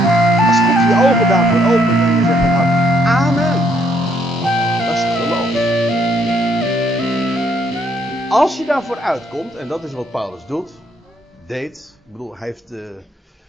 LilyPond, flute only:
\new Staff \with { instrumentName = "Flute" } { \time 6/8 \key bes \lydian \tempo 4. = 55 f''8 a''8 g''8 f''8 e''4 | f''2 r4 | g''8 f''8 e''8 d''8 f''8 f''8 | d''8 e''8 f''8 g''4 r8 |
g''8 f''8 e''8 d''8 f''8 e''8 | d''2 r4 | }